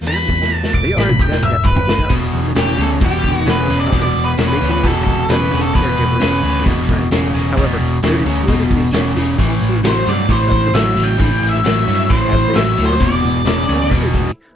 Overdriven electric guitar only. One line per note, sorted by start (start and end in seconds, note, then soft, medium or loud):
2.10 2.51 E2 medium
2.10 2.51 B2 medium
2.55 2.76 E2 medium
2.55 2.76 C#3 medium
2.77 2.99 E2 medium
2.77 2.99 C#3 medium
3.00 3.42 E2 medium
3.00 3.42 B2 medium
3.46 3.67 E2 medium
3.46 3.67 C#3 medium
3.68 3.90 E2 medium
3.68 3.90 C#3 medium
3.92 4.33 E2 medium
3.92 4.33 B2 medium
4.37 4.58 E2 medium
4.37 4.58 C#3 medium
4.61 4.81 E2 medium
4.61 4.82 C#3 medium
4.82 5.24 E2 medium
4.82 5.25 B2 medium
5.29 5.50 E2 medium
5.29 5.50 C#3 medium
5.51 5.72 E2 medium
5.51 5.72 C#3 medium
5.74 6.15 E2 medium
5.74 6.16 B2 medium
6.20 6.41 E2 medium
6.20 6.41 C#3 medium
6.43 6.63 E2 medium
6.43 6.64 C#3 medium
6.65 7.06 E2 medium
6.65 7.07 B2 medium
7.11 7.32 E2 medium
7.11 7.32 C#3 medium
7.33 7.54 E2 medium
7.33 7.54 C#3 medium
7.56 7.97 E2 medium
7.56 7.97 B2 medium
8.03 8.23 E2 medium
8.03 8.23 C#3 medium
8.25 8.45 E2 medium
8.25 8.45 C#3 medium
8.47 8.88 E2 medium
8.47 8.88 B2 medium
8.92 9.13 E2 medium
8.92 9.13 C#3 medium
9.16 9.36 E2 medium
9.16 9.36 C#3 medium
9.38 9.79 A2 medium
9.38 9.79 E3 medium
9.83 10.04 A2 medium
9.83 10.04 F#3 medium
10.06 10.26 A2 medium
10.06 10.26 F#3 medium
10.28 10.69 A2 medium
10.28 10.69 E3 medium
10.74 10.94 A2 medium
10.74 10.95 F#3 medium
10.96 11.17 A2 medium
10.96 11.17 F#3 medium
11.18 11.59 A2 medium
11.18 11.60 E3 medium
11.63 11.84 A2 medium
11.63 11.85 F#3 medium
11.86 12.07 A2 medium
11.86 12.07 F#3 medium
12.09 12.50 A2 medium
12.09 12.50 E3 medium
12.54 12.75 A2 medium
12.54 12.75 F#3 medium
12.77 12.97 A2 medium
12.77 12.98 F#3 medium
13.00 13.41 E2 medium
13.00 13.41 B2 medium
13.45 13.65 E2 medium
13.45 13.65 C#3 medium
13.68 13.88 E2 medium
13.68 13.88 C#3 medium
13.91 14.31 E2 medium
13.91 14.32 B2 medium